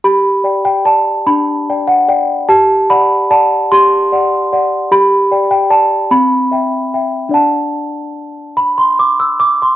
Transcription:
\new Staff \with { instrumentName = "Celesta" } { \time 6/8 \key g \major \tempo 4. = 49 << { b''8. g''16 a''8 b''8. fis''16 g''8 | a''8 b''8 a''8 c'''4. | b''8. g''16 a''8 b''4. | a''4. b''16 c'''16 d'''16 e'''16 d'''16 c'''16 | } \\ { g'8 <d'' g''>8 <d'' g''>8 d'8 <d'' g''>8 d''8 | g'8 <d'' fis''>8 <d'' fis''>8 g'8 <d'' fis''>8 <d'' fis''>8 | g'8 <d'' g''>8 <d'' g''>8 c'8 <e'' g''>8 <e'' g''>8 | <d' d'' fis''>2. | } >> }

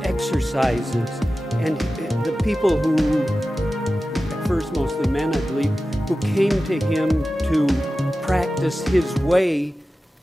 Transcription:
<<
  \new Staff \with { instrumentName = "Analog polysynth" } { \time 4/4 \key aes \major \tempo 4 = 102 bes'2 r4. bes'8 | c''4 c''4 bes'4 aes'4 | bes'2 r4. c''8 | des''4 des''4 bes'4 aes'4 | }
  \new Staff \with { instrumentName = "Analog synth pad" } { \clef bass \time 4/4 \key aes \major << { <c' f'>1 | ees'1~ | ees'1~ | ees'1 | } \\ { <des aes>1 | <c ees>1~ | <c ees>1 | <des f>1 | } >> }
  \new Staff \with { instrumentName = "Analog synth bass" } { \clef bass \time 4/4 \key aes \major bes,,16 r16 bes,,16 r16 bes,,16 r16 bes,16 r16 bes,,16 r16 bes,16 r16 bes,,16 r16 bes,16 r16 | aes,,16 r16 aes,,16 r16 aes,,16 r16 aes,16 r16 aes,,16 r16 aes,16 r16 aes,,16 r16 aes,16 r16 | aes,,16 r16 aes,,16 r16 aes,,16 r16 aes,16 r16 aes,,16 r16 aes,16 r16 aes,,16 r16 aes,16 r16 | des,16 r16 des,16 r16 des,16 r16 des16 r16 des,16 r16 des16 r16 des,16 r16 des16 r16 | }
  \new DrumStaff \with { instrumentName = "Drums" } \drummode { \time 4/4 hh16 hh16 <hh bd>16 hh16 <hh sn>16 hh16 hh16 hh16 <hh bd>16 hh16 hh16 hh16 <hh sn>16 hh16 hh16 hh16 | <hh bd>16 hh16 hh16 hh16 <hh sn>16 hh16 hh16 hh16 hh16 hh16 hh16 hh16 <hh sn>16 hh16 <hh bd>16 hh16 | hh16 hh16 <hh bd>16 hh16 <hh sn>16 hh16 hh16 hh16 hh16 hh16 hh16 hh16 <hh sn>16 hh16 hh16 hh16 | <hh bd>16 hh16 hh16 hh16 <hh sn>16 hh16 hh16 hh16 hh16 hh16 hh16 hh16 <hh sn>16 hh16 <hh bd>16 hh16 | }
>>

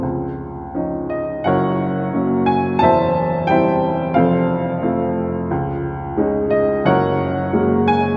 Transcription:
<<
  \new Staff \with { instrumentName = "Upright piano" } { \time 4/4 \key des \major \tempo 4 = 88 << { r4. ees''8 ges''4. aes''8 | a''4 g''4 f''4 r4 | r4. ees''8 ges''4. aes''8 | } \\ { r2 <bes' des''>2 | <c'' e''>4 <c'' e''>4 <a' c''>2 | r2 <bes' des''>2 | } >> }
  \new Staff \with { instrumentName = "Upright piano" } { \clef bass \time 4/4 \key des \major des,4 <f des' ees'>4 <ges,, ges,>4 <ges bes des'>4 | <e,, e,>4 <g c' e'>4 <f,, f,>4 <a c' f'>4 | des,4 <aes des' ees'>4 <ges,, ges,>4 <aes bes ges'>4 | }
>>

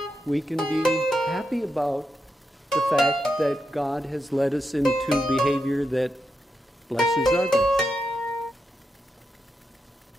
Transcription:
\new Staff \with { instrumentName = "Cuban tres" } { \time 4/4 \key bes \dorian \tempo 4 = 112 r4 aes'8 c''8 bes'8 r4. | r4 des''8 f''8 ees''8 r4. | r4 c''8 ees''8 des''8 r4. | r4 bes'8 c''8 des''8 bes'4. | }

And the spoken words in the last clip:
we can be happy about the fact that God has led us into behavior that blesses others.